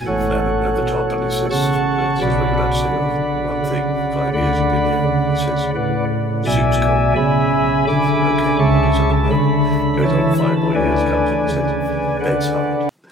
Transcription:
<<
  \new Staff \with { instrumentName = "Pipe organ" } { \time 3/4 \key b \dorian \tempo 4 = 84 <a' cis'' fis''>2 <fis'' a'' cis'''>4 | <d'' fis'' b''>2. | <d'' fis'' b''>2 <b' d'' fis''>8 r8 | \key a \major <d'' e'' gis''>4 <e'' gis'' b''>4 <gis'' b'' d'''>4 |
<e'' a'' cis'''>8. a''16 b''4 <cis'' e'' a''>8 b''16 a''16 | <b' d'' gis''>2 <b' d'' fis''>4 | }
  \new Staff \with { instrumentName = "Pipe organ" } { \clef bass \time 3/4 \key b \dorian <a,, a,>4 b,4 cis4 | <b,, b,>4 d4 cis4 | <d, d>4 cis4 a,4 | \key a \major <b,, b,>4 cis4 d4 |
<cis, cis>4 d4 e4 | <d, d>4 cis4 d4 | }
>>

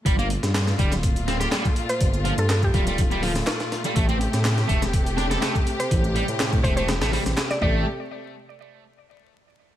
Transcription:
<<
  \new Staff \with { instrumentName = "Synth pluck" } { \time 4/4 \key a \phrygian \tempo 4 = 123 r2. r8. c''16~ | c''8 r16 a'16 a'16 g'4. r4 r16 | r2. r8. c''16~ | c''8 r4 c''16 c''16 r4 r16 d''16 d''16 r16 |
r1 | }
  \new Staff \with { instrumentName = "Distorted electric guitar" } { \time 4/4 \key a \phrygian g16 bes16 r4 g16 r8. c'16 g'16 g16 r8. | r8 f16 r8. g16 g16 r16 g16 f16 r4 g16 | a16 c'16 r4 a16 r8. d'16 a'16 a16 r8. | r8 g16 r8. a16 a16 r16 a16 g16 r8. a8 |
r1 | }
  \new Staff \with { instrumentName = "String section" } { \time 4/4 \key a \phrygian << { <bes, f'>1~ | <bes, f'>1 | <c g'>1~ | <c g'>2.~ <c g'>8 <c a g'>8 |
r1 | } \\ { a1~ | a1~ | a1~ | a2.~ a8 r8 |
r1 | } >> }
  \new Staff \with { instrumentName = "Detuned saw bass" } { \clef bass \time 4/4 \key a \phrygian g,,8 r16 g,8 r16 d,,4~ d,,16 r4 r16 | g,,8 r16 g,8 r16 d,,4~ d,,16 r4 r16 | a,,8 r16 a,8 r16 e,,4~ e,,16 r4 r16 | a,,8 r16 a,8 r16 e,,8. a,,16 r16 a,,16 r8 a,,8 |
r1 | }
  \new DrumStaff \with { instrumentName = "Drums" } \drummode { \time 4/4 <hh bd>16 hh16 hh16 <hh sn>16 <hc hh sn>16 <hh sn>16 <hh bd>16 <hh sn>16 <hh bd>16 hh16 <hh sn>16 <hh sn>16 <hc hh sn>16 <hh bd>16 hh16 hh16 | <hh bd>16 hh16 hh16 hh16 <hc hh sn>16 <hh bd>16 <hh bd>16 hh16 <hh bd>16 hh16 <hho sn>16 <hh sn>16 <hc hh sn>16 <hh sn>16 <hh sn>16 hh16 | <hh bd>16 hh16 hh16 <hh sn>16 <hc hh sn>16 <hh sn>16 <hh bd>16 <hh sn>16 <hh bd>16 hh16 <hh sn>16 <hh sn>16 <hc hh sn>16 <hh bd>16 hh16 hh16 | <hh bd>16 hh16 hh16 hh16 <hc hh sn>16 <hh bd>16 <hh bd>16 hh16 <hh sn>16 <hh sn>16 <hho sn>16 <hh sn>16 <hc hh sn>16 <hh sn>16 bd8 |
r4 r4 r4 r4 | }
>>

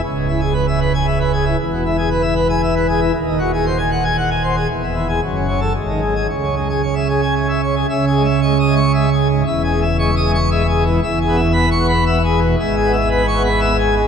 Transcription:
<<
  \new Staff \with { instrumentName = "Pipe organ" } { \time 3/4 \key cis \minor \tempo 4 = 115 << { r4. r16 gis''16 r4 | r4. r16 gis''16 r4 | r4 r16 gis''16 r4. | r8. gis'16 r8. a'16 r8. gis'16 |
r4. r16 gis''16 r4 | \tuplet 3/2 { e''8 gis'8 e''8 cis'''8 dis'''8 cis'''8 e''8 gis'8 gis,8 } | \tuplet 3/2 { e''8 gis'8 e''8 cis'''8 dis'''8 cis'''8 e''8 gis'8 e8 } | \tuplet 3/2 { e''8 gis'8 e''8 b''8 cis'''8 b''8 e''8 gis'8 b,8 } |
\tuplet 3/2 { e''8 gis'8 e''8 b''8 cis'''8 b''8 e''8 gis'8 gis8 } | } \\ { cis,16 gis,16 e'16 gis'16 b'16 e''16 b'16 r16 e''16 b'16 gis'16 e'16 | e,16 b,16 e'16 gis'16 b'16 e''16 b'16 r16 e''16 b'16 gis'16 e'16 | dis,16 dis16 fis'16 gis'16 bis'16 r16 fis''16 gis''16 fis''16 gis''16 bis'16 gis'16 | e,16 e16 e'16 r16 fis,16 cis16 cis'16 r16 gis,16 dis16 gis16 r16 |
cis16 cis'16 gis16 gis'16 cis''16 e''16 gis'16 r16 gis'16 e''16 cis''16 gis'16 | cis8 gis16 r16 gis16 r16 gis16 r16 gis16 r8. | e,8 gis16 r16 gis16 r16 gis16 r16 gis16 r8. | e,8 b16 r16 b16 r16 b16 r16 b16 r8. |
gis,8 b16 r16 b16 r16 b16 r16 b16 r8. | } >> }
  \new Staff \with { instrumentName = "Pipe organ" } { \clef bass \time 3/4 \key cis \minor cis,,2. | e,,2. | dis,,2. | e,,4 fis,,4 gis,,4 |
cis,2. | cis,2. | e,,2. | e,,2. |
gis,,2. | }
>>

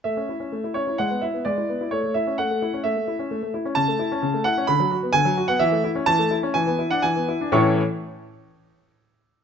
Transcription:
<<
  \new Staff \with { instrumentName = "Grand piano" } { \time 4/4 \key a \major \tempo 4 = 129 e''4. cis''8 fis''8 e''8 d''4 | cis''8 e''8 fis''4 e''4. r8 | a''4. fis''8 b''4 gis''8. fis''16 | e''4 a''4 gis''8. fis''16 gis''4 |
<a, e cis' e' a' cis'' cis'''>8 r2. r8 | }
  \new Staff \with { instrumentName = "Grand piano" } { \time 4/4 \key a \major a16 cis'16 e'16 cis'16 a16 e'16 cis'16 e'16 gis16 b16 e'16 b16 gis16 e'16 b16 e'16 | a16 a16 e'16 cis'16 a16 a16 e'16 cis'16 a16 a16 e'16 cis'16 a16 a16 e'16 cis'16 | cis16 a16 e'16 cis'16 cis16 a16 e'16 cis'16 d16 fis16 fis'16 b16 d16 fis16 fis'16 b16 | e16 a16 e'16 cis'16 e16 a16 e'16 cis'16 e16 b16 e'16 d'16 e16 b16 e'16 d'16 |
r1 | }
>>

